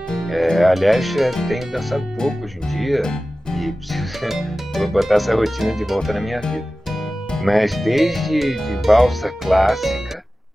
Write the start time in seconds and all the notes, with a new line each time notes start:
Already playing: G4
0.06 A#1 F3 G#3 D4 F4 A#4
0.49 F3 G#3 D4 F4 A#4
0.76 D5
0.91 F1 F3 G#3 D4 F4 A#4 C5
1.18 A#4
1.33 F3 G#3 D4 F4 G4 A#4
1.61 F#4
1.76 A1 D3 A3 C4 F#4 A4
2.19 D3 A3 C4 F#4 A4
2.60 D2 D3 A3 C4 F#4 A4
3.04 D3 A3 C4 F#4 A4
3.45 G1 D3 F3 B3 D4 G4
3.89 D3 F3 B3 D4 G4
4.14 D5
4.30 D2 D3 F3 B3 D4 G4 C5
4.59 B4
4.73 D3 F3 B3 D4 G4 D5
5.02 C5
5.15 C2 C3 G3 A#3 D#4 G4
5.46 A#4
5.58 C3 G3 A#3 D#4 G4 C5
5.89 A#4
6.00 D#2 D#3 A#3 C#4 G4 A#4
6.05 G4
6.42 D#3 A#3 C#4 G4 A#4
6.86 G#2 D#3 F#3 B3 D#4 G#4 B4
7.29 B2 D#3 F#3 B3 D#4 G#4
7.70 A#2 D#3 F#3 B3 D#4 G#4 D#5
7.98 C#5
8.14 G#2 D#3 F#3 B3 D#4 G#4
8.41 B4, muted upright bass stroke
8.56 C#2 C#3 G#3 B3 F4 G#4
8.84 A#4
8.98 D#2 C#3 G#3 B3 F4 G#4
9.26 muted upright bass stroke
9.41 C#2 C#3 G#3 B3 F4 G#4
9.69 B4, muted upright bass stroke
9.83 B1 C#3 G#3 B3 F4 G#4 C#5
10.11 D5